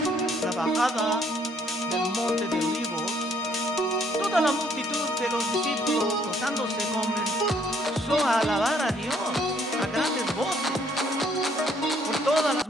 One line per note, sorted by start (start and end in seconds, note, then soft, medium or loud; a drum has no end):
0.00 12.62 A#3 medium
0.05 0.14 F#4 medium
0.05 12.62 A#4 medium
0.05 closed hi-hat medium
0.05 riser medium
0.19 0.25 F#4 medium
0.19 closed hi-hat soft
0.25 12.62 D#5 medium
0.25 open hi-hat loud
0.42 0.56 A#3 medium
0.42 0.56 D#4 medium
0.42 0.56 A#4 medium
0.42 0.56 D#5 loud
0.42 closed hi-hat medium
0.52 closed hi-hat medium
0.57 9.20 D#6 medium
0.66 0.74 A#3 medium
0.66 0.77 D#4 medium
0.66 0.73 D#4 medium
0.66 0.74 A#4 medium
0.66 0.74 D#5 medium
0.75 open hi-hat medium
0.89 closed hi-hat soft
0.98 1.13 D#4 medium
0.98 closed hi-hat medium
1.12 closed hi-hat soft
1.22 open hi-hat loud
1.35 closed hi-hat soft
1.45 closed hi-hat medium
1.59 closed hi-hat soft
1.68 open hi-hat loud
1.82 closed hi-hat soft
1.91 2.06 F#4 medium
1.91 closed hi-hat medium
2.05 closed hi-hat soft
2.15 open hi-hat loud
2.28 2.42 A#3 medium
2.28 2.42 D#4 medium
2.28 2.42 A#4 medium
2.28 2.42 D#5 loud
2.28 closed hi-hat medium
2.38 closed hi-hat medium
2.52 2.60 A#3 medium
2.52 2.60 D#4 medium
2.52 2.58 D#4 medium
2.52 2.60 A#4 medium
2.52 2.60 D#5 medium
2.52 closed hi-hat soft
2.61 2.70 D#4 medium
2.61 open hi-hat loud
2.75 closed hi-hat soft
2.84 closed hi-hat medium
2.98 closed hi-hat soft
3.08 open hi-hat loud
3.21 closed hi-hat soft
3.31 closed hi-hat medium
3.45 closed hi-hat soft
3.54 open hi-hat loud
3.68 closed hi-hat soft
3.77 3.86 F#4 medium
3.77 closed hi-hat medium
3.91 3.97 F#4 medium
3.91 closed hi-hat soft
4.01 open hi-hat loud
4.14 4.28 A#3 medium
4.14 4.28 D#4 medium
4.14 4.28 A#4 medium
4.14 4.28 D#5 loud
4.14 closed hi-hat soft
4.24 closed hi-hat medium
4.38 4.46 A#3 medium
4.38 4.49 D#4 medium
4.38 4.46 D#4 medium
4.38 4.46 A#4 medium
4.38 4.46 D#5 medium
4.47 open hi-hat loud
4.61 closed hi-hat soft
4.70 closed hi-hat medium
4.84 closed hi-hat soft
4.94 open hi-hat loud
5.07 closed hi-hat soft
5.17 closed hi-hat medium
5.31 closed hi-hat soft
5.40 open hi-hat loud
5.54 5.60 F#4 medium
5.54 closed hi-hat soft
5.63 5.72 F#4 medium
5.63 closed hi-hat medium
5.77 closed hi-hat soft
5.87 5.98 D#4 medium
5.87 open hi-hat loud
6.00 6.14 A#3 medium
6.00 6.14 D#4 medium
6.00 6.07 G#4 medium
6.00 6.14 A#4 medium
6.00 6.14 D#5 loud
6.00 closed hi-hat medium
6.10 6.19 G#4 medium
6.10 closed hi-hat medium
6.24 closed hi-hat soft
6.33 open hi-hat loud
6.47 closed hi-hat soft
6.57 closed hi-hat medium
6.70 closed hi-hat soft
6.80 open hi-hat loud
6.94 closed hi-hat soft
7.03 closed hi-hat medium
7.17 closed hi-hat soft
7.26 open hi-hat loud
7.40 7.49 G#4 medium
7.40 closed hi-hat soft
7.49 7.58 F#4 medium
7.49 kick loud
7.49 clap soft
7.49 closed hi-hat medium
7.49 cabasa soft
7.63 7.69 F#4 medium
7.63 closed hi-hat soft
7.63 cabasa soft
7.73 open hi-hat loud
7.73 cabasa medium
7.86 8.01 A#3 medium
7.86 8.01 D#4 medium
7.86 8.01 A#4 medium
7.86 8.01 D#5 loud
7.86 clap soft
7.86 closed hi-hat soft
7.86 cabasa soft
7.96 kick loud
7.96 closed hi-hat medium
7.96 cabasa soft
8.10 8.18 A#3 medium
8.10 8.18 D#4 medium
8.10 8.21 D#4 medium
8.10 8.18 A#4 medium
8.10 8.18 D#5 medium
8.10 cabasa soft
8.19 clap soft
8.19 open hi-hat loud
8.19 cabasa medium
8.33 closed hi-hat soft
8.33 cabasa soft
8.42 8.57 D#4 medium
8.42 kick loud
8.42 clap soft
8.42 closed hi-hat medium
8.42 cabasa soft
8.56 closed hi-hat soft
8.56 cabasa soft
8.66 open hi-hat loud
8.66 cabasa medium
8.79 closed hi-hat soft
8.79 cabasa soft
8.89 kick loud
8.89 closed hi-hat medium
8.89 cabasa soft
9.03 12.62 C#6 medium
9.03 closed hi-hat soft
9.03 cabasa soft
9.12 clap medium
9.12 open hi-hat loud
9.12 cabasa medium
9.26 closed hi-hat soft
9.26 cabasa soft
9.36 9.50 F#4 medium
9.36 kick loud
9.36 clap medium
9.36 closed hi-hat medium
9.36 cabasa soft
9.49 closed hi-hat soft
9.49 cabasa soft
9.59 open hi-hat loud
9.59 cabasa medium
9.72 9.87 A#3 medium
9.72 9.87 D#4 medium
9.72 9.87 A#4 medium
9.72 9.87 D#5 loud
9.72 closed hi-hat medium
9.72 cabasa soft
9.82 kick loud
9.82 closed hi-hat medium
9.82 cabasa soft
9.96 10.04 A#3 medium
9.96 10.04 D#4 medium
9.96 10.02 D#4 medium
9.96 10.04 A#4 medium
9.96 10.04 D#5 medium
9.96 closed hi-hat soft
9.96 cabasa soft
10.05 10.14 D#4 medium
10.05 clap medium
10.05 open hi-hat loud
10.05 cabasa medium
10.19 closed hi-hat medium
10.19 cabasa soft
10.29 kick loud
10.29 clap medium
10.29 closed hi-hat medium
10.29 cabasa soft
10.42 closed hi-hat soft
10.42 cabasa soft
10.52 open hi-hat loud
10.52 cabasa medium
10.65 clap medium
10.65 closed hi-hat soft
10.65 cabasa soft
10.75 kick loud
10.75 closed hi-hat medium
10.75 cabasa soft
10.89 closed hi-hat soft
10.89 cabasa soft
10.98 clap medium
10.98 open hi-hat loud
10.98 cabasa medium
11.12 closed hi-hat soft
11.12 cabasa soft
11.22 11.30 F#4 medium
11.22 kick loud
11.22 clap medium
11.22 closed hi-hat medium
11.22 cabasa soft
11.35 11.41 F#4 medium
11.35 closed hi-hat soft
11.35 cabasa soft
11.45 clap medium
11.45 open hi-hat loud
11.45 cabasa medium
11.58 11.73 A#3 medium
11.58 11.73 D#4 medium
11.58 11.73 A#4 medium
11.58 11.73 D#5 loud
11.58 closed hi-hat medium
11.58 cabasa soft
11.68 kick loud
11.68 clap medium
11.68 closed hi-hat medium
11.68 cabasa soft
11.82 11.90 A#3 medium
11.82 11.90 D#4 medium
11.82 11.93 D#4 medium
11.82 11.90 A#4 medium
11.82 11.90 D#5 medium
11.82 cabasa soft
11.91 clap medium
11.91 open hi-hat loud
11.91 cabasa medium
12.05 closed hi-hat medium
12.05 cabasa soft
12.15 kick loud
12.15 clap medium
12.15 closed hi-hat medium
12.15 cabasa soft
12.28 closed hi-hat soft
12.28 cabasa soft
12.38 clap medium
12.38 open hi-hat loud
12.38 cabasa medium
12.52 closed hi-hat soft
12.52 cabasa soft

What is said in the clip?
la bajada del monte de olivos, toda la multitud de los discípulos gozándose comenzó a alabar a Dios a grandes voces por todas las